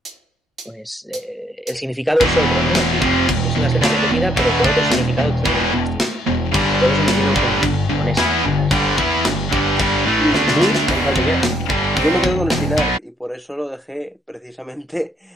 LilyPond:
<<
  \new Staff \with { instrumentName = "Distorted electric guitar" } { \clef bass \time 4/4 \key e \minor \tempo 4 = 111 r1 | <e, b, e>4. <f, c f>8 <e, b,>8 <e, b,>8 <d a d'>8 <e, b,>8 | <e, b, e>8 <d a d'>8 <e, b,>8 <e, b,>8 <e, b, e>8 <e, b,>8 r8 <e, b,>8 | <g, d g>4. <g, d g>8 <g, d>8 <g, d>8 <e b e'>8 <g, d>8 |
<g, d g>8 <e b e'>8 <g, d>8 <g, d g>8 <g, d g>8 <a, e a>8 <d a d'>4 | r1 | }
  \new Staff \with { instrumentName = "Distorted electric guitar" } { \clef bass \time 4/4 \key e \minor r1 | <e, b, e>4. <f, c f>8 <e, b,>8 <e, b,>8 <d a d'>8 <e, b,>8 | <e, b, e>8 <d a d'>8 <e, b,>8 <e, b,>8 <e, b, e>8 <e, b,>8 r8 <e, b,>8 | <g, d g>4. <g, d g>8 <g, d>8 <g, d>8 <e b e'>8 <g, d>8 |
<g, d g>8 <e b e'>8 <g, d>8 <g, d g>8 <g, d g>8 <a, e a>8 <d a d'>4 | <e, b, e>8 <f, c f>8 <e, b,>8 <g, d g>8 <c g c'>8 <e, b,>8 <e, b,>8 <b, fis b>8 | }
  \new Staff \with { instrumentName = "Distorted electric guitar" } { \clef bass \time 4/4 \key e \minor r1 | <e, b, e>4. <f, c f>8 <e, b,>8 <e, b,>8 <d a d'>8 <e, b,>8 | <e, b, e>8 <d a d'>8 <e, b,>8 <e, b,>8 <e, b, e>8 <e, b,>8 r8 <e, b,>8 | <g, d g>4. <g, d g>8 <g, d>8 <g, d>8 <e b e'>8 <g, d>8 |
<g, d g>8 <e b e'>8 <g, d>8 <g, d g>8 <g, d g>8 <a, e a>8 <d a d'>4 | <e, b, e>8 <f, c f>8 <e, b,>8 <g, d g>8 <c g c'>8 <e, b,>8 <e, b,>8 <b, fis b>8 | }
  \new Staff \with { instrumentName = "Picked electric bass" } { \clef bass \time 4/4 \key e \minor r1 | e,,4. f,,8 e,,8 e,,8 d,8 e,,8 | e,,8 d,8 e,,8 e,,8 e,,8 e,,8 r8 e,,8 | g,,4. g,,8 g,,8 g,,8 e,8 g,,8 |
g,,8 e,8 g,,8 g,,8 g,,8 a,,8 d,4 | e,,8 f,,8 e,,8 g,,8 c,8 e,,8 e,,8 b,,8 | }
  \new DrumStaff \with { instrumentName = "Drums" } \drummode { \time 4/4 hh4 hh4 hh4 hh4 | <cymc bd>4 <cymc sn>8 bd8 <cymc bd>4 <cymc sn>4 | <cymc bd>8 bd8 <cymc sn>4 <cymc bd>4 <cymc sn>4 | <cymc bd>4 <cymc sn>8 bd8 <cymc bd>4 <cymc sn>4 |
<cymc bd>8 bd8 <cymc sn>8 bd8 <cymc bd>4 sn16 sn16 sn16 sn16 | <hho bd>8 bd8 <hho sn>8 bd8 <hho bd>8 bd8 <hho sn>8 bd8 | }
>>